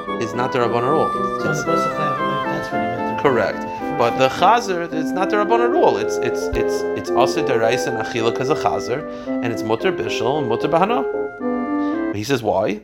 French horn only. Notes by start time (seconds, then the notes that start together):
0.07 G3
0.34 G3
0.61 G3
0.88 G3
1.14 G3
1.41 G3
1.67 G3
1.94 G3
2.20 G3
2.46 G3
2.73 A3
3.00 A3
3.27 A3
3.54 A3
3.81 C4
4.09 C4
4.36 B3
4.65 B3
4.92 C4
5.19 E4
5.47 F4
5.73 G4
6.00 G#4
6.42 A4
6.54 G#4
6.79 G#4
7.07 F4
7.34 A4
7.61 B4
7.88 A4
8.16 G4
9.26 C4
9.54 E4
9.81 F4
10.07 G4
10.34 G#4
10.76 A4
10.87 G#4
11.14 G#4
11.40 B3
11.68 D4
11.94 E4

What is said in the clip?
is not Derabanan at all. It's, So on the basa chayv oif, that's what he meant. to correct, the but first the chazer it's not Derabanan at all. It's it's it's it's also derais and achila because of chazer, and it's mutter bishel and mutter bahana. But he says why?